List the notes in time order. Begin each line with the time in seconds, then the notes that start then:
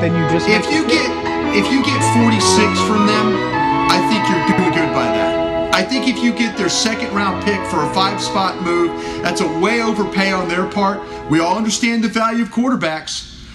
Already playing: B4
0.10 E2 G#4 B4 G#5
0.29 E4 G#4
0.49 G#4 B4
0.67 E2 E4 G#4
0.87 G#4 B4
1.06 E4 G#4
1.25 E2 E4 G#4 B5
1.44 D4 B4 D6
1.63 E4 G#4 B5
1.82 A2 C#4 A4 C#6
2.00 E4 C#5 A5
2.20 C#4 A4 B5
2.38 F#2 F#4 A#4 C#6
2.57 E4 C#5 E6
2.76 F#4 A#4 C#6
2.96 B2 D#4 B4 D#6
3.14 F#4 D#5 C#6
3.34 D#4 B4 B5
3.53 C#3 E4 A4 A5
3.72 C#6
3.92 A5
4.11 B2 D#4 A4 B5
4.52 F#5
4.72 E2 E4 G#4 E5
5.93 E2 E4 G#4 C#5
6.14 E4 G#4 B4
6.33 E4 G#4 G#5
6.53 F2 C#4 B4 F5
6.73 C#4 B4 F#5
6.93 C#4 B4 F5
7.13 F#2 E4 A4 D#5
7.34 E4 A4
7.54 E4 A4 C#5
7.76 B2 D#4 A4 B4
7.98 D#4 A4
8.21 D#4 A4 B4
8.34 C#5
8.44 E2 E4 G#4